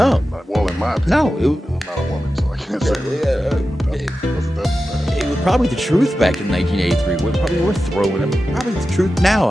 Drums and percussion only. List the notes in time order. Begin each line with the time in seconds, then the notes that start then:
0.12 kick
0.55 kick
0.68 finger snap
0.97 kick
1.81 finger snap
2.38 kick
2.81 kick
2.95 finger snap
3.23 kick
3.51 kick
3.80 kick
4.08 finger snap
4.65 kick, crash
5.08 kick
5.21 finger snap
5.49 kick
6.34 finger snap
6.91 kick, closed hi-hat
7.19 closed hi-hat
7.34 kick
7.47 finger snap, closed hi-hat
7.75 kick, closed hi-hat
8.04 closed hi-hat
8.32 kick, closed hi-hat
8.61 finger snap, closed hi-hat
8.89 closed hi-hat
9.17 kick, closed hi-hat